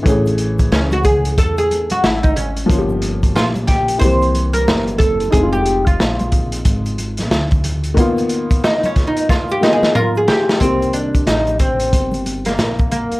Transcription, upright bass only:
X:1
M:4/4
L:1/16
Q:"Swing 16ths" 1/4=91
K:Fmix
V:1 name="Upright bass" clef=bass
A,,,4 ^C,,4 =E,,4 ^G,,,4 | G,,,4 B,,,4 C,,4 ^F,,,4 | F,,,4 B,,,4 _A,,,4 D,,4 | z16 |
C,,4 A,,,4 G,,,4 B,,,3 z |]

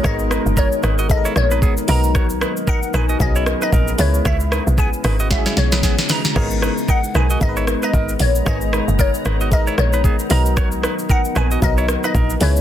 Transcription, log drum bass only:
X:1
M:4/4
L:1/16
Q:"Swing 16ths" 1/4=114
K:B
V:1 name="Log drum bass" clef=bass
G,,,3 F,,,2 z G,,,4 A,,,3 z B,,,2- | B,,,3 z3 A,,,2 B,,,3 z A,,,2 C,,2 | C,,3 B,,,2 z G,,,4 B,,,3 z3 | G,,,3 z3 B,,,2 G,,,3 z G,,,2 A,,,2 |
G,,,3 F,,,2 z G,,,4 A,,,3 z B,,,2- | B,,,3 z3 A,,,2 B,,,3 z A,,,2 C,,2 |]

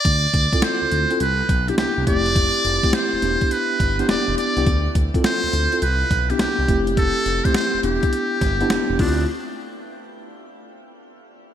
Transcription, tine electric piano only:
X:1
M:4/4
L:1/16
Q:"Swing 16ths" 1/4=104
K:Ddor
V:1 name="Tine electric piano"
z3 [CEFA]3 z [CEFA] z3 [B,DEG]3 [A,CEG]2- | [A,CEG]2 z [A,CEG]3 [B,DEG]4 z [B,DEG]3 z [B,DEG] | z3 [CEFA]3 z [CEFA] z3 [B,DEG]3 [A,CEG]2- | [A,CEG]2 z [A,CEG]3 [B,DEG]4 z [B,DEG]3 [A,CEF]2 |
z16 |]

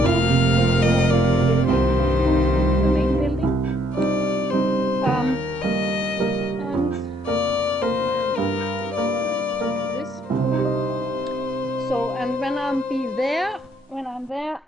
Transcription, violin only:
X:1
M:3/4
L:1/8
Q:1/4=104
K:Cm
V:1 name="Violin"
f3 e d2 | c4- c z | z2 d2 c2 | B2 e3 z |
z2 d2 c2 | B2 d3 z | c6- | c6 |]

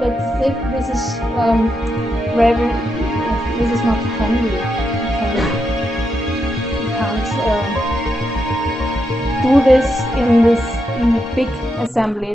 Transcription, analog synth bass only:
X:1
M:4/4
L:1/16
Q:1/4=101
K:Bbdor
V:1 name="Analog synth bass" clef=bass
B,,, B,, B,,, A,, B,,, D,, B,,, B,, B,,, A,, B,,, D,, B,,, B,, B,,, A,, | B,,, D,, B,,, B,, B,,, A,, B,,, D,, B,,, B,, B,,, A,, B,,, D,, B,,, B,, | B,,, A,, B,,, D,, B,,, B,, B,,, A,, B,,, D,, F,, D,, B,, D,, B,, A,, | B,,, B,, B,,, A,, F,, D,, B,,, B,, B,,, A,, F,, D,, B,,, B,, B,,, A,, |
F,, D,, B,,, B,, B,,, A,, F,, D,, B,,, B,, B,,, A,, F,, D,, B,,, B,, |]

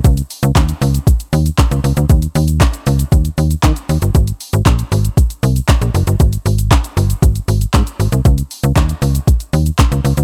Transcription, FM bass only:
X:1
M:4/4
L:1/16
Q:1/4=117
K:Dblyd
V:1 name="FM bass" clef=bass
D,,2 z D,, E,,2 D,,2 z2 E,,2 z D,, D,, =D,, | E,,2 E,,3 z D,,2 E,,2 E,,2 E, z E,, G,,, | A,,,2 z A,,, B,,,2 A,,,2 z2 C,,2 z B,,, _G,,, =G,,, | A,,,2 A,,,3 z G,,,2 A,,,2 A,,,2 A,, z A,,, C,, |
D,,2 z D,, E,,2 D,,2 z2 E,,2 z D,, D,, =D,, |]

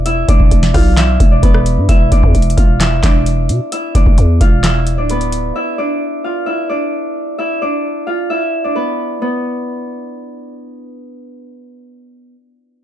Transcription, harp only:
X:1
M:4/4
L:1/16
Q:1/4=131
K:C
V:1 name="Harp"
[Ee]2 [Dd]4 [Ff]2 [Ee]3 [Dd] [B,B]4 | [Ee]2 [Dd]4 [Ff]2 [Ee]2 [Dd]6 | [Ee]2 [Dd]4 [Ff]2 [Ee]3 [Dd] [B,B]4 | [Ee]2 [Dd]4 [Ff]2 [Ee]2 [Dd]6 |
[Ee]2 [Dd]4 [Ff]2 [Ee]3 [Dd] [B,B]4 | B,12 z4 | z16 |]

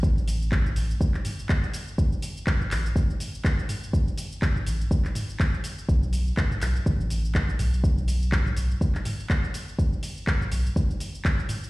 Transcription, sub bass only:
X:1
M:4/4
L:1/8
Q:"Swing 16ths" 1/4=123
K:Bphr
V:1 name="Sub bass" clef=bass
A,,,3 A,,, z4 | z3 A,,, z4 | z3 A,,, z4 | B,,,2 z B,,, A,,,3 B,,,- |
B,,,3 B,,, z4 | z3 B,,, z4 |]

